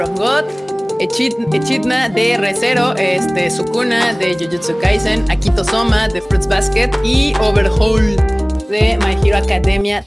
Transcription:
0.00 1.45 D3 medium
0.00 1.47 G3 medium
0.00 1.49 A#3 medium
0.00 1.50 D4 medium
0.00 0.24 G4 medium
0.00 downlifter medium
0.06 closed hi-hat medium
0.16 closed hi-hat medium
0.26 0.44 A4 medium
0.26 closed hi-hat medium
0.48 0.65 G4 medium
0.58 closed hi-hat medium
0.68 0.86 G4 medium
0.68 closed hi-hat medium
0.79 closed hi-hat medium
0.89 1.07 A4 medium
0.89 closed hi-hat medium
1.00 closed hi-hat medium
1.10 1.28 A#4 medium
1.10 closed hi-hat medium
1.31 1.49 A#4 medium
1.31 closed hi-hat medium
1.46 2.71 D#3 medium
1.46 2.73 G3 medium
1.52 2.75 C4 medium
1.52 1.69 G4 loud
1.52 closed hi-hat medium
1.57 2.77 D4 medium
1.62 closed hi-hat medium
1.72 1.90 D#4 medium
1.72 closed hi-hat medium
1.83 closed hi-hat medium
1.93 closed hi-hat medium
2.14 2.32 F4 medium
2.24 closed hi-hat medium
2.35 2.53 G4 medium
2.35 closed hi-hat medium
2.45 closed hi-hat medium
2.56 2.95 A4 medium
2.56 closed hi-hat medium
2.66 closed hi-hat medium
2.74 3.12 D#3 soft
2.74 3.15 G3 soft
2.74 3.19 C4 soft
2.74 closed hi-hat medium
2.79 3.19 D4 medium
2.97 3.15 G4 medium
2.97 closed hi-hat medium
3.13 4.79 D#3 medium
3.13 4.81 G3 medium
3.18 4.82 A#3 medium
3.18 3.57 G4 loud
3.18 closed hi-hat medium
3.18 riser medium
3.24 4.84 D#4 medium
3.29 closed hi-hat medium
3.39 closed hi-hat medium
3.50 closed hi-hat medium
3.60 3.78 A4 medium
3.60 closed hi-hat soft
3.67 closed hi-hat medium
3.74 closed hi-hat medium
3.81 3.99 G4 medium
3.91 closed hi-hat medium
4.01 4.19 G4 medium
4.01 clap loud
4.01 closed hi-hat medium
4.12 closed hi-hat medium
4.22 4.62 C5 medium
4.22 closed hi-hat medium
4.33 closed hi-hat medium
4.43 closed hi-hat medium
4.64 4.82 A#4 medium
4.64 closed hi-hat medium
4.85 5.45 G1 loud
4.85 5.03 G4 medium
4.85 kick loud
4.85 closed hi-hat medium
4.85 crash medium
4.85 impact medium
4.95 closed hi-hat medium
5.06 5.24 D#4 medium
5.06 closed hi-hat medium
5.16 closed hi-hat medium
5.27 closed hi-hat medium
5.47 5.67 G1 loud
5.47 5.65 F4 medium
5.47 kick medium
5.58 closed hi-hat medium
5.68 5.86 G4 medium
5.68 clap loud
5.68 closed hi-hat medium
5.79 closed hi-hat medium
5.89 6.09 G1 loud
5.89 6.28 A4 medium
5.89 kick loud
5.89 closed hi-hat medium
6.00 closed hi-hat medium
6.10 closed hi-hat medium
6.31 7.11 G1 loud
6.31 6.49 G4 medium
6.31 kick medium
6.31 closed hi-hat medium
6.52 6.91 G4 loud
6.52 closed hi-hat medium
6.62 closed hi-hat medium
6.72 closed hi-hat medium
6.83 closed hi-hat medium
6.93 7.11 A4 medium
6.93 clap loud
6.93 closed hi-hat medium
7.14 7.54 G1 loud
7.14 7.32 G4 medium
7.14 kick medium
7.14 open hi-hat medium
7.25 closed hi-hat medium
7.35 7.53 G4 medium
7.35 clap loud
7.35 closed hi-hat medium
7.45 closed hi-hat medium
7.56 7.76 A#1 loud
7.56 7.74 A4 loud
7.56 kick loud
7.56 closed hi-hat medium
7.66 closed hi-hat medium
7.76 7.97 G1 loud
7.76 7.94 A#4 medium
7.76 kick loud
7.76 closed hi-hat medium
7.97 8.17 G1 loud
7.97 8.15 A#4 medium
7.97 kick medium
7.97 closed hi-hat medium
8.18 8.58 C2 loud
8.18 8.36 G4 loud
8.18 kick loud
8.18 closed hi-hat medium
8.29 closed hi-hat medium
8.39 8.57 D#4 medium
8.39 closed hi-hat medium
8.50 closed hi-hat medium
8.60 closed hi-hat medium
8.81 9.21 C2 loud
8.81 8.99 F4 medium
8.81 kick medium
8.91 closed hi-hat medium
9.02 9.19 G4 medium
9.02 clap loud
9.02 closed hi-hat medium
9.12 closed hi-hat medium
9.22 9.62 C2 loud
9.22 9.62 A4 medium
9.22 kick loud
9.22 closed hi-hat medium
9.33 closed hi-hat medium
9.43 closed hi-hat medium
9.64 9.81 D#1 loud
9.64 9.81 G4 medium
9.64 kick loud
9.64 closed hi-hat medium

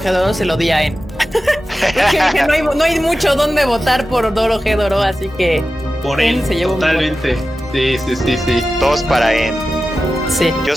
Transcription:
0.00 1.13 F#1 medium
0.00 1.11 F#3 medium
0.00 0.81 A3 medium
0.00 1.11 A3 medium
0.00 0.71 C#4 medium
0.00 0.85 A4 medium
0.00 1.11 A4 medium
0.00 1.15 C#5 medium
0.00 0.51 F5 medium
0.25 0.34 F#1 medium
0.25 0.38 F#1 soft
0.25 0.53 F2 soft
0.25 0.53 F#3 soft
0.25 0.53 C#4 medium
0.25 1.10 A4 soft
0.25 1.11 A5 soft
0.25 taiko mid medium
0.55 0.63 F#1 soft
0.55 0.67 F#1 soft
0.55 0.85 F#2 soft
0.55 0.64 C#3 soft
0.55 0.64 F#3 soft
0.55 taiko mid medium
0.84 0.93 F#1 soft
0.84 0.97 F#1 soft
0.84 1.14 G#2 soft
0.84 0.93 C#3 soft
0.84 0.93 A3 soft
0.84 taiko low medium
1.13 4.69 D#1 medium
1.13 1.22 D#2 soft
1.13 4.63 D#3 medium
1.13 1.23 D#3 soft
1.13 4.63 A#3 soft
1.13 1.42 D#4 soft
1.13 4.63 F#4 medium
1.13 1.42 F#4 soft
1.13 4.63 A#4 soft
1.13 4.63 D#5 medium
1.13 4.63 F#5 soft
1.13 taiko soft
1.13 impact soft
1.43 1.51 D#2 soft
1.43 1.52 D#3 soft
1.43 1.52 D#4 soft
1.73 1.83 D#3 soft
1.73 1.83 F#4 soft
2.02 2.10 D#2 soft
2.02 2.10 D#3 soft
2.02 2.30 D#4 soft
2.02 2.30 F#4 soft
2.02 3.76 F6 soft
2.32 2.40 D#2 soft
2.32 2.40 D#3 soft
2.32 2.40 D#4 soft
2.61 2.71 D#3 soft
2.61 2.71 F#4 soft
2.61 4.34 C6 soft
2.91 2.99 D#2 soft
2.91 2.99 D#3 medium
2.91 3.18 D#4 soft
2.91 3.18 F#4 soft
3.20 3.28 D#2 soft
3.20 3.28 D#3 soft
3.20 3.29 D#4 soft
3.48 3.59 D#3 soft
3.48 3.59 F#4 soft
3.79 3.87 D#2 medium
3.79 3.87 D#3 medium
3.79 4.07 D#4 soft
3.79 4.06 F#4 medium
4.08 4.16 D#2 soft
4.08 4.16 D#3 soft
4.08 4.17 D#4 soft
4.37 4.48 D#3 medium
4.37 4.48 F#4 medium
4.67 4.75 C2 medium
4.67 8.19 C2 medium
4.67 4.75 C3 medium
4.67 8.16 D#3 medium
4.67 8.20 C4 medium
4.67 4.94 D#4 medium
4.67 4.94 G4 medium
4.67 8.20 G4 medium
4.67 7.28 C5 medium
4.67 8.16 D#5 medium
4.67 7.28 D#5 medium
4.67 taiko medium
4.96 5.04 C2 soft
4.96 5.04 C3 soft
4.96 5.04 D#4 soft
5.24 5.35 D#3 medium
5.24 5.35 G4 medium
5.55 5.63 C2 medium
5.55 5.63 C3 medium
5.55 5.82 D#4 medium
5.55 5.82 G4 medium
5.84 5.92 C2 soft
5.84 5.92 C3 soft
5.84 5.92 D#4 soft
5.84 7.58 D#6 soft
6.13 6.24 D#3 soft
6.13 6.24 G4 soft
6.42 6.51 C2 soft
6.42 6.51 C3 soft
6.42 6.70 D#4 soft
6.42 6.70 G4 soft
6.42 taiko medium
6.42 reverse cymbal soft
6.72 6.81 C2 soft
6.72 6.81 C3 soft
6.72 6.80 D#4 soft
7.02 7.13 D#3 soft
7.02 7.12 G4 soft
7.02 8.16 G6 soft
7.31 7.40 C2 soft
7.31 7.39 C3 medium
7.31 8.16 C4 medium
7.31 7.59 D#4 soft
7.31 7.59 G4 soft
7.31 8.16 C5 medium
7.31 8.16 C6 medium
7.31 taiko medium
7.61 7.69 C2 soft
7.61 7.69 C3 soft
7.61 7.69 D#4 soft
7.89 8.00 D#3 soft
7.89 8.00 G4 soft
8.19 10.67 D#1 medium
8.19 8.32 D#2 medium
8.19 8.28 D#2 medium
8.19 10.67 D#3 medium
8.19 8.47 F#3 medium
8.19 10.67 F#3 medium
8.19 10.67 A#3 medium
8.19 8.47 D#4 medium
8.19 9.08 F4 loud
8.19 9.08 F4 medium
8.19 10.67 D#5 medium
8.19 9.08 F5 loud
8.19 9.07 F6 loud
8.19 9.93 A#6 medium
8.19 taiko loud
8.19 sub drop medium
8.49 8.58 D#2 medium
8.49 8.62 D#2 medium
8.49 8.57 D#3 medium
8.49 8.58 F#3 medium
8.49 taiko low-mid medium
8.79 8.87 D#2 medium
8.79 8.91 D#2 medium
8.79 8.87 D#3 medium
8.79 8.87 A#3 medium
9.08 9.16 D#2 medium
9.08 9.20 D#2 medium
9.08 9.36 F#3 medium
9.08 9.96 D#4 medium
9.08 9.95 D#4 medium
9.08 9.36 D#4 medium
9.08 9.95 D#5 medium
9.08 9.96 D#6 loud
9.08 10.24 F6 medium
9.08 taiko medium
9.38 9.50 D#2 medium
9.38 9.46 D#2 medium
9.38 9.46 D#3 medium
9.38 9.47 F#3 medium
9.67 9.79 D#2 medium
9.67 9.75 D#2 medium
9.67 9.76 D#3 medium
9.67 9.76 A#3 medium
9.96 10.04 D#2 loud
9.96 10.09 D#2 loud
9.96 10.24 F#3 medium
9.96 10.67 C4 loud
9.96 10.24 D#4 loud
9.96 10.67 C5 loud
9.96 10.67 F#5 medium
9.96 10.67 C6 loud
9.96 10.67 F#6 medium
9.96 taiko loud
10.25 10.34 D#2 medium
10.25 10.38 D#2 medium
10.25 10.35 D#3 medium
10.25 10.35 F#3 medium
10.25 10.67 F6 medium
10.25 taiko low-mid medium
10.55 10.63 D#2 medium
10.55 10.67 D#2 medium
10.55 10.65 D#3 medium
10.55 10.65 A#3 medium

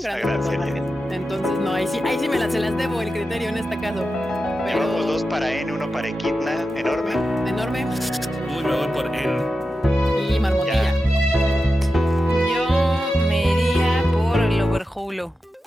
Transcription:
0.23 2.30 C#2 soft
0.23 2.30 C#3 medium
0.23 2.32 E3 medium
0.23 1.23 C#4 medium
0.23 2.32 C#4 medium
0.23 1.23 E4 medium
0.23 1.23 G#4 medium
0.23 1.24 B4 medium
0.23 7.11 G#5 medium
1.44 1.94 C#4 medium
1.44 1.94 E4 medium
1.44 1.94 G#4 medium
1.44 1.94 B4 medium
2.03 2.34 C#4 soft
2.03 2.32 E4 medium
2.03 2.32 G#4 soft
2.03 2.33 B4 medium
2.34 4.70 E2 medium
2.34 4.70 E3 medium
2.34 4.72 F#3 medium
2.34 3.33 E4 medium
2.34 4.72 E4 medium
2.34 3.34 F#4 medium
2.34 3.34 G#4 medium
2.34 3.34 B4 medium
4.00 4.14 G#4 soft
4.00 4.14 D#5 soft
4.14 4.29 B4 soft
4.14 4.28 E5 soft
4.29 4.44 D#5 soft
4.29 4.44 G#5 medium
4.44 4.59 C#5 soft
4.44 4.58 F#5 soft
4.59 4.88 B4 soft
4.59 4.88 E5 medium
4.74 7.11 A1 medium
4.74 7.11 A2 medium
4.74 7.13 E3 medium
4.74 7.13 A3 medium
4.74 7.13 C#4 medium
4.74 5.74 E4 medium
4.74 5.74 G#4 medium
4.74 5.74 A4 medium
4.74 5.74 C#5 medium
6.24 6.74 E4 medium
6.24 6.74 G#4 medium
6.24 6.74 A4 medium
6.24 6.74 C#5 medium
6.84 7.14 E4 medium
6.84 7.15 G#4 medium
6.84 7.15 A4 medium
6.84 7.14 D#5 medium
7.14 9.51 B1 medium
7.14 9.51 B2 medium
7.14 9.82 D#3 medium
7.14 9.83 F#3 medium
7.14 9.83 B3 medium
7.14 8.14 D#4 medium
7.14 8.14 F#4 medium
7.14 9.83 F#4 medium
7.14 8.14 B4 medium
7.14 8.15 D#5 medium
8.64 9.14 D#4 medium
8.64 9.14 F#4 medium
8.64 9.15 B4 medium
8.64 8.71 D5 soft
8.71 9.18 D#5 medium
9.24 9.74 D#4 medium
9.24 9.74 F#4 medium
9.24 9.75 B4 medium
9.24 9.75 C#5 medium
9.84 10.09 C#2 medium
9.84 10.71 C#3 soft
9.84 10.84 E4 medium
9.84 10.84 G#4 soft
9.84 10.84 B4 soft
9.84 10.27 B4 medium
9.84 10.84 C#5 medium
10.30 10.54 C#2 medium
10.30 10.45 C#5 medium
10.46 11.01 C#5 medium
10.74 10.99 C#2 medium
11.04 11.29 C#2 medium
11.04 11.95 E5 loud
11.34 11.59 C#2 medium
11.34 11.93 E4 soft
11.34 11.93 G#4 medium
11.34 11.93 B4 medium
11.34 11.95 C#5 medium
11.64 11.89 C#2 medium
11.94 12.44 E2 medium
11.94 12.81 E3 medium
11.94 12.94 E4 medium
11.94 12.94 F#4 medium
11.94 12.94 G#4 medium
11.94 12.95 B4 medium
12.26 12.68 B4 medium
12.70 12.94 E2 medium
12.70 12.85 C#5 medium
12.86 13.42 C#5 medium
13.15 13.39 E2 medium
13.45 13.69 E2 medium
13.45 14.36 B4 medium
13.75 14.00 E2 medium
13.75 14.33 E4 medium
13.75 14.35 F#4 medium
13.75 14.33 G#4 soft
13.75 14.35 B4 medium
14.04 14.29 E2 medium
14.34 14.79 A1 medium
14.34 14.79 A2 medium
14.34 14.79 C#4 medium
14.34 14.79 E4 medium
14.34 14.79 G#4 medium
14.34 14.79 A4 medium

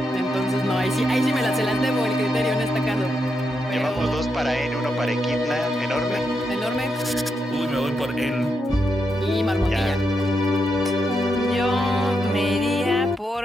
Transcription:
0.00 3.94 C3 soft
0.00 3.94 C4 soft
0.00 3.94 D#4 soft
0.00 3.94 G4 soft
0.00 3.94 D#5 soft
3.98 4.53 B1 soft
3.98 8.49 B2 soft
3.98 8.49 D#4 soft
3.98 8.49 B4 soft
3.98 8.49 D#5 soft
8.13 8.55 D#4 soft
8.58 8.73 C#4 soft
8.71 9.28 G1 soft
8.71 13.16 G2 soft
8.71 9.31 D4 soft
8.71 13.16 G4 soft
8.71 13.16 B4 soft
8.71 13.16 D5 soft
8.71 taiko soft
9.28 9.74 E4 soft
9.61 taiko soft
9.76 9.90 D4 soft
9.93 11.07 D4 medium
11.08 12.25 B3 medium
12.28 12.85 D4 medium
12.84 13.16 F4 medium

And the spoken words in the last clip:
Entonces, no, ahí sí, ahí sí me las, se las debo el criterio en este caso. Llevamos dos para N, uno para Equidna. Enorme. Enorme. Uy, me voy por N. Y Marmotilla. Yo me iría por